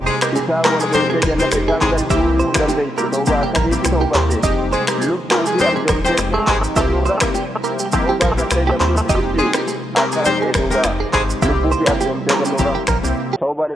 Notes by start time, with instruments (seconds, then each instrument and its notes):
Already playing: ambient pad C3 F3 G#3 D#4, synth keys G#3 C4 D#4 G4
0.06 horn section G#3 G#4, clean electric guitar C5, shaker
0.21 synth keys G#3 C4 D#4 G4, clean electric guitar A#4, finger snap, cross-stick, shaker
0.35 clean electric guitar G#4, high bongo, shaker
0.64 synth keys G#3 C4 D#4 G4, horn section A#3 A#4, clean electric guitar A#4, finger snap, cross-stick, clap, shaker
0.80 horn section G#3 G#4, clean electric guitar G#4, shaker
0.93 synth keys G#3 C4 D#4 G4, horn section C4 C5, low conga, shaker
1.10 clean electric guitar G#4, low bongo
1.22 sub bass D#1, clean electric guitar A#4, finger snap, kick, cross-stick, low conga, shaker
1.38 synth keys G#3 C4 D#4 G4, horn section C4 C5, low bongo, shaker
1.52 sub bass F1, finger snap, cross-stick, high bongo, shaker
1.68 clean electric guitar G#4
1.81 sub bass G#1, synth keys G#3 C4 D#4 G4, horn section G#3 G#4, clean electric guitar C5, kick, clap, shaker
1.98 shaker
2.10 sub bass C2, ambient pad G3 A#3 E4, synth keys A#3 C4 E4 G4, clean electric guitar E5, kick, low conga, shaker
2.39 clean electric guitar C5, low bongo, shaker
2.54 synth keys A#3 C4 E4 G4, clean electric guitar A#4, finger snap, kick, cross-stick, high bongo, low bongo, shaker
2.68 clean electric guitar G4, high bongo, shaker
2.98 synth keys A#3 C4 E4 G4, clean electric guitar A#4, high bongo, shaker
3.13 clean electric guitar G4, shaker
3.26 synth keys A#3 C4 E4 G4, kick, low conga, shaker
3.43 clean electric guitar G4, low bongo
3.55 sub bass A#1, clean electric guitar A#4, finger snap, kick, cross-stick, low conga, shaker
3.71 synth keys A#3 C4 E4 G4, low bongo, shaker
3.85 sub bass C2, finger snap, cross-stick, high bongo, shaker
4.01 clean electric guitar G4
4.14 sub bass D#2, synth keys A#3 C4 E4 G4, clean electric guitar C5, clap, shaker
4.31 shaker
4.43 sub bass F1, ambient pad F3 G#3 D#4, synth keys G#3 C4 D#4 G4, clean electric guitar D#5, kick, low conga, shaker
4.72 horn section G#3 G#4, clean electric guitar C5, shaker
4.87 synth keys G#3 C4 D#4 G4, clean electric guitar A#4, finger snap, cross-stick, shaker
5.01 clean electric guitar G#4, high bongo, shaker
5.30 synth keys G#3 C4 D#4 G4, horn section A#3 A#4, clean electric guitar A#4, finger snap, cross-stick, clap, shaker
5.46 horn section G#3 G#4, clean electric guitar G#4, shaker
5.59 synth keys G#3 C4 D#4 G4, horn section C4 C5, low conga, shaker
5.76 clean electric guitar G#4, low bongo
5.88 sub bass D#1, clean electric guitar A#4, finger snap, kick, cross-stick, low conga, shaker
6.04 synth keys G#3 C4 D#4 G4, horn section C4 C5, low bongo, shaker
6.18 sub bass F1, finger snap, cross-stick, high bongo, shaker
6.34 clean electric guitar G#4
6.47 sub bass G#1, synth keys G#3 C4 D#4 G4, horn section G#3 G#4, clean electric guitar C5, kick, clap, shaker
6.64 shaker
6.76 sub bass C2, ambient pad G3 A#3 E4, synth keys A#3 C4 E4 G4, clean electric guitar E5, kick, low conga, shaker
7.06 clean electric guitar C5, shaker
7.20 synth keys A#3 C4 E4 G4, clean electric guitar A#4, finger snap, kick, cross-stick, shaker
7.34 clean electric guitar G4, high bongo, shaker
7.63 synth keys A#3 C4 E4 G4, clean electric guitar A#4, shaker
7.79 clean electric guitar G4, shaker
7.92 synth keys A#3 C4 E4 G4, kick, low conga, shaker
8.09 clean electric guitar G4, low bongo
8.21 sub bass A#1, clean electric guitar A#4, finger snap, kick, cross-stick, low conga, shaker
8.37 synth keys A#3 C4 E4 G4, low bongo, shaker
8.51 sub bass C2, finger snap, cross-stick, high bongo, shaker
8.67 clean electric guitar G4
8.80 sub bass D#2, synth keys A#3 C4 E4 G4, clean electric guitar C5, clap, shaker
8.97 shaker
9.09 sub bass F1, ambient pad C3 F3 G#3 D#4, synth keys G#3 C4 D#4 G4, clean electric guitar D#5, kick, low conga, shaker
9.39 horn section G#3 G#4, clean electric guitar C5, shaker
9.53 synth keys G#3 C4 D#4 G4, clean electric guitar A#4, finger snap, cross-stick, shaker
9.67 clean electric guitar G#4, high bongo, shaker
9.96 synth keys G#3 C4 D#4 G4, horn section A#3 A#4, clean electric guitar A#4, finger snap, cross-stick, clap, shaker
10.12 horn section G#3 G#4, clean electric guitar G#4, shaker
10.25 synth keys G#3 C4 D#4 G4, horn section C4 C5, low conga, shaker
10.42 clean electric guitar G#4, low bongo
10.54 sub bass D#1, clean electric guitar A#4, finger snap, kick, cross-stick, low conga, shaker
10.70 synth keys G#3 C4 D#4 G4, horn section A#3 A#4, low bongo, shaker
10.84 sub bass F1, finger snap, cross-stick, high bongo, shaker
11.00 clean electric guitar G#4
11.13 sub bass G#1, synth keys G#3 C4 D#4 G4, horn section G#3 G#4, clean electric guitar C5, kick, clap, shaker
11.30 shaker
11.42 sub bass C2, ambient pad G3 A#3 E4, synth keys A#3 C4 E4 G4, clean electric guitar E5, kick, low conga, shaker
11.72 clean electric guitar C5, low bongo, shaker
11.86 synth keys A#3 C4 E4 G4, clean electric guitar A#4, finger snap, kick, cross-stick, shaker
12.00 clean electric guitar G4, high bongo, shaker
12.29 synth keys A#3 C4 E4 G4, clean electric guitar A#4, finger snap, cross-stick, clap, shaker
12.45 clean electric guitar G4, shaker
12.58 sub bass G1, synth keys A#3 C4 E4 G4, kick, low conga, shaker
12.75 clean electric guitar G4, low bongo
12.87 sub bass A#1, clean electric guitar A#4, finger snap, kick, cross-stick, low conga, shaker
13.03 sub bass C2, synth keys A#3 C4 E4 G4, low bongo, shaker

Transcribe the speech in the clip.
isaa walgaytee jannata isaan galchuu dandeessu tawbaa akkasiitti tawbatte lubbuu ufii arjoomtee kennurra tawbaan gartee jabduun ni jirti akkana jedhe duuba lubbuu ufii arjoomtee kennurra tawbaan